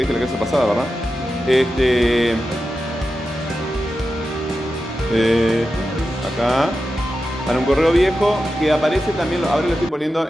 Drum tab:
CC |----------------|----------------|----------------|x---------------|
HH |x-x-x-x-x-x-x-x-|x-x-x-x-x-x-x-x-|x-x-x-x-x-x-x-x-|--x-x-x-x-x-x-x-|
SD |---oo-------o---|----o------oo--o|----o------oo---|----o-------o--o|
BD |o-------o-----o-|o-------o-----o-|o-------o-----o-|o-------o-----o-|

CC |----------------|
HH |x-x-x-x-x-x-x-x-|
SD |---oo------oo---|
BD |o-------o-----o-|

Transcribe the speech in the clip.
dije la clase pasada, ¿verdad? Sí. Este, eh, acá, para un correo viejo que aparece también, ahora lo estoy poniendo